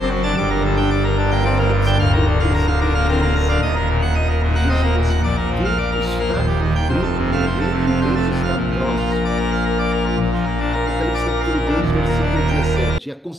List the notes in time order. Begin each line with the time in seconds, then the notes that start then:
Already playing: F#1 F#2
0.10 F#3
0.23 D4 A5
0.37 G1 G2 D5
0.50 A#4
0.64 D3
0.77 D4 G5
0.91 D5
1.04 A#4
1.18 D3 D4
1.32 A#3 G5
1.45 C4 D5
1.59 A#3 A#4
1.72 D3
1.86 D4 G5
1.99 D1 D2 F5
2.13 A#4
2.26 D3
2.40 D4 F5
2.54 A#4
2.67 F5
2.81 D4 A#4
2.95 A#3 F5
3.09 C4 A#4
3.22 A#3 F5
3.36 A#4
3.49 D4 F5
3.62 D#1 D#2 D#5
3.76 A#4
3.89 A#2
4.02 F#5
4.15 D#5
4.29 A#4
4.42 A#2
4.55 A#3 F#5
4.69 C4 D#5
4.83 A#3 A#4
4.96 A#2
5.10 F#5
5.23 A#1 A#2 D5
5.38 A#4
5.51 F3
5.65 F5
5.78 D5
5.92 A#4
6.06 F3
6.20 A#3 F5
6.33 D#1 D#2 C5
6.48 G4
6.61 D#3
6.76 G5
6.89 F1 F2 C5
7.03 A4
7.18 C3
7.32 A3 F5
7.46 C5
7.60 A4
7.73 C3 A3
7.87 C3 F5
8.01 D3 C5
8.15 A3 A4
8.29 C3
8.43 F5
8.57 A#1 A#2
8.70 F3
8.84 A#3
8.98 F4
9.11 A#4
9.25 D5
9.38 A#4
9.52 F5
9.65 A#4
9.79 D5
9.92 A#4
10.06 F4
10.20 A#1 A#2
10.32 F3
10.46 A#3
10.60 D4
10.73 A#4
10.87 F5
11.01 A#4
11.14 D5
11.28 A#4
11.41 F5
11.54 A#4
11.68 D4
11.81 D#1 D#2
11.95 A#2
12.08 A#3
12.22 D4
12.36 A#4
12.49 G5
12.62 A#4
12.76 D5
12.89 A#4